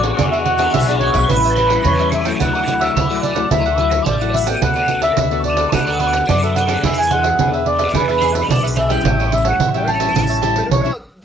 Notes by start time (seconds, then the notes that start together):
Already playing: A1 A2 F#4
0.03 B3 D4 G#4 A4 C#5 F#5, pandeiro
0.17 E2 E3 D4 F#4 G#4 B4 D5 E5, pandeiro
0.32 G#4 B4 E5, pandeiro
0.45 F#5, muted cavaquinho stroke, pandeiro
0.59 B3 D4 G#4 B4 E5, pandeiro
0.73 B1 B2 D4 G#4 B4 E5, pandeiro
0.88 B3 D4 G#4 B4 D5 E5, pandeiro
1.00 C#5, pandeiro
1.14 B1 G#4 B4 E5, pandeiro
1.29 A1 A2 G3 C#4 E4 G4 A4 B4 C#5 E5, pandeiro
1.44 A4 C#5 E5, pandeiro
1.56 G4 A4 C#5 E5, pandeiro
1.70 G3 C#4 E4, muted cavaquinho stroke, pandeiro
1.83 E2 E3 C#4 C#5, pandeiro
1.99 G3 C#4 E4 A4 C#5 E5, pandeiro
2.12 G4 A4 C#5 E5, pandeiro
2.25 F#3 A3 E4 A4 C#5 E5 G5, pandeiro
2.40 D2 D3 E4 A4 D5 F#5, pandeiro
2.55 A4 D5 F#5, pandeiro
2.67 F#3 A3 E4, muted cavaquinho stroke, pandeiro
2.80 A4 D5 E5 F#5, pandeiro
2.95 D2 A2 E4 A4 D5 F#5, pandeiro
3.10 F#3 A3 E4 A4 D5 F#5, pandeiro
3.23 D5, pandeiro
3.35 F#3 A3 E4 A4 D5 F#5, pandeiro
3.51 D2 D3 F#3 A3 E4 A4 D5 E5 F#5, pandeiro
3.66 A4 D5 F#5, pandeiro
3.78 F#3 A3 E4 A4 D5 F#5, pandeiro
3.91 muted cavaquinho stroke, pandeiro
4.06 A1 A2 D5, pandeiro
4.21 F#3 A3 E4 A4 D5 F#5, pandeiro
4.33 E4 A4 D5 E5 F#5, pandeiro
4.46 B3 F#4 A4 D5 F#5 G5, pandeiro
4.61 D2 D3 D4 A4 B4 D5 F#5, pandeiro
4.76 A4 B4 D5, pandeiro
4.88 B3 F#4 A4, muted cavaquinho stroke, pandeiro
5.02 A4 B4 D5 E5, pandeiro
5.16 D2 D3 D4 A4 B4 D5, pandeiro
5.31 B3 F#4 A4 B4 D5, pandeiro
5.44 D5, pandeiro
5.57 A4 B4 D5, pandeiro
5.72 D2 D3 B3 D4 F#4 A4 B4 D5 F#5, pandeiro
5.87 A4 B4 D5, pandeiro
5.99 B3 D4 F#4 A4 B4 D5, pandeiro
6.13 muted cavaquinho stroke, pandeiro
6.29 F#2 D3 D5, pandeiro
6.42 B3 F#4 A4 B4 D5 E5, pandeiro
6.54 D4 A4 B4 D5 F#5, pandeiro
6.67 B3 D4 G#4 A4 B4 D5, pandeiro
6.83 E2 E3 D4 G#4 B4 E5, pandeiro
6.97 G#4 B4 E5 G#5, pandeiro
7.10 B3 D4 G#4 F#5, muted cavaquinho stroke, pandeiro
7.23 G#4 B4 E5, pandeiro
7.38 E2 B2 B3 D4 G#4 B4 E5, pandeiro
7.53 G#4 B4 E5, pandeiro
7.66 B3 D4 G#4 D5, pandeiro
7.79 G#4 B4 E5, pandeiro
7.94 E2 E3 B3 D4 G#4 B4 E5, pandeiro
8.08 B3 D4 G#4 B4 E5, pandeiro
8.20 D4 G#4 B4 E5, pandeiro
8.33 B3 D4 G#4, muted cavaquinho stroke, pandeiro
8.49 B1 B2 D5, pandeiro
8.63 G#4 B4 E5, pandeiro
8.76 D4 G#4 B4 E5, pandeiro
8.89 G3 C#4 E4 G#4 B4 E5 G5, pandeiro
9.04 A1 A2 G4 A4 C#5 E5, pandeiro
9.19 A4 C#5 E5, pandeiro
9.32 G3 C#4 E4 E5, muted cavaquinho stroke, pandeiro
9.44 A4 C#5 E5 F#5, pandeiro
9.59 A1 E3 G4 A4 C#5 E5, pandeiro
9.74 G3 C#4 E4 A4 C#5 E5 G5, pandeiro
9.88 A5, pandeiro
10.00 G3 C#4 E4 A4 C#5 E5, pandeiro
10.14 A1 A2 G3 C#4 E4 G4 A4 C#5 E5, pandeiro
10.29 A4 C#5 E5, pandeiro
10.41 G3 C#4 E4 G4 A4 C#5 E5, pandeiro
10.55 muted cavaquinho stroke, pandeiro
10.70 B1 E3 C#5, pandeiro
10.84 G3 C#4 E4 A4 C#5 E5, pandeiro